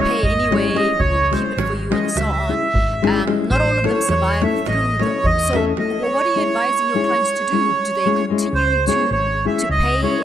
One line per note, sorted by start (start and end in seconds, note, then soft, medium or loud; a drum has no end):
0.00 0.15 G#3 medium
0.00 0.15 C#4 medium
0.00 0.15 E4 medium
0.00 0.15 G#4 medium
0.00 0.22 C#5 medium
0.23 0.69 G#1 medium
0.23 0.54 D#5 loud
0.23 davul low medium
0.51 0.68 G#3 medium
0.51 0.68 C#4 medium
0.51 0.68 E4 medium
0.51 0.69 G#4 medium
0.51 0.77 C#5 medium
0.51 davul high medium
0.73 0.91 G#3 medium
0.73 0.92 C#4 medium
0.73 0.92 E4 soft
0.73 0.92 G#4 medium
0.73 1.00 D#5 medium
0.73 davul high medium
0.99 1.35 C#2 medium
0.99 1.34 C#5 loud
0.99 davul low medium
1.31 1.49 G#3 medium
1.31 1.50 C#4 medium
1.31 1.50 E4 soft
1.31 1.50 G#4 medium
1.31 1.59 C5 medium
1.31 davul high medium
1.46 davul high soft
1.57 1.92 G#1 loud
1.57 1.73 C#5 medium
1.57 davul high medium
1.90 2.08 G#3 medium
1.90 2.09 C#4 medium
1.90 2.09 E4 medium
1.90 2.09 G#4 medium
1.90 2.17 D#5 medium
1.90 davul high medium
2.05 davul high soft
2.15 2.51 C#2 medium
2.15 3.23 E5 medium
2.15 davul high medium
2.34 davul high soft
2.48 2.66 G#3 medium
2.48 2.66 C#4 medium
2.48 2.67 E4 soft
2.48 2.67 G#4 medium
2.74 3.20 G#1 medium
2.74 davul low medium
3.02 3.19 G#3 medium
3.02 3.20 C#4 medium
3.02 3.20 E4 medium
3.02 3.20 G#4 loud
3.02 davul high medium
3.27 3.44 G#3 medium
3.27 3.44 C#4 medium
3.27 3.44 E4 medium
3.27 3.45 G#4 medium
3.27 davul high medium
3.50 3.85 A1 medium
3.50 3.85 C5 loud
3.50 davul low medium
3.68 davul high soft
3.83 4.01 A3 medium
3.83 4.01 C#4 medium
3.83 4.02 E4 soft
3.83 4.02 A4 medium
3.83 4.09 C#5 medium
3.83 davul high medium
3.96 davul high soft
4.09 4.44 E2 medium
4.09 4.44 C#5 loud
4.09 davul high medium
4.41 4.59 A3 medium
4.41 4.59 C#4 medium
4.41 4.60 E4 medium
4.41 4.60 A4 medium
4.41 4.66 E5 medium
4.41 davul high medium
4.54 davul high soft
4.66 5.02 A1 medium
4.66 5.02 D#5 medium
4.66 davul high medium
4.83 davul high soft
4.99 5.18 A3 medium
4.99 5.18 C#4 medium
4.99 5.18 E4 soft
4.99 5.19 A4 medium
4.99 5.26 C#5 medium
4.99 davul high soft
5.24 5.71 E2 medium
5.24 5.56 D#5 loud
5.24 davul low medium
5.53 5.71 A3 medium
5.53 5.71 C#4 medium
5.53 5.71 E4 soft
5.53 5.72 A4 medium
5.53 5.65 E5 loud
5.53 davul high medium
5.77 5.95 A3 medium
5.77 5.95 C#4 soft
5.77 5.96 E4 soft
5.77 5.96 A4 medium
5.77 6.03 D#5 medium
5.77 davul high soft
6.02 8.25 C#5 loud
6.35 6.53 G#3 medium
6.35 6.53 C#4 medium
6.35 6.53 E4 medium
6.35 6.53 G#4 medium
6.94 7.11 G#3 medium
6.94 7.11 C#4 medium
6.94 7.12 E4 medium
6.94 7.12 G#4 medium
7.52 7.69 G#3 medium
7.52 7.69 C#4 medium
7.52 7.70 E4 soft
7.52 7.70 G#4 medium
8.05 8.22 G#3 medium
8.05 8.22 C#4 medium
8.05 8.22 E4 medium
8.05 8.23 G#4 medium
8.30 8.46 G#3 medium
8.30 8.46 C#4 medium
8.30 8.47 E4 soft
8.30 8.47 G#4 medium
8.53 8.88 C#2 medium
8.53 8.85 C5 loud
8.86 9.04 G#3 medium
8.86 9.04 C#4 medium
8.86 9.04 E4 medium
8.86 9.05 G#4 medium
8.86 9.10 C#5 medium
9.11 9.46 G#1 loud
9.11 9.46 C#5 loud
9.45 9.62 G#3 medium
9.45 9.62 C#4 soft
9.45 9.62 E4 medium
9.45 9.62 G#4 medium
9.45 9.69 E5 medium
9.69 10.04 C#2 medium
9.69 10.01 D#5 loud
10.02 10.19 G#3 medium
10.02 10.20 C#4 soft
10.02 10.20 E4 medium
10.02 10.20 G#4 medium
10.02 10.23 C#5 medium